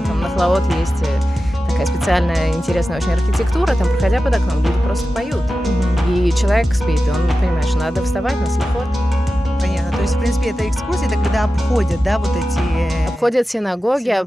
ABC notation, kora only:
X:1
M:4/4
L:1/16
Q:1/4=91
K:C#dor
V:1 name="Kora"
E C B, G z2 C z2 C B, z2 E C z | A, z F3 B, A, B D B,3 A, B,3 | D B, A, F z2 B, z2 B, B, F z B B, z | B, z G3 C B, c C C3 B, C3 |
E C B, G z2 C z2 C B, z2 E C z |]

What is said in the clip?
Mm-hmm. Там на Хлоот есть э, такая специальная интересная очень архитектура, там, проходя под окном, люди просто поют. Mm-hmm. И человек спит, и он понимает, что надо вставать на слихот. Понятно. Вот. То есть, в принципе, это экскурсия, это когда обходят, да, вот эти... Э, обходят синагоги, синагоги.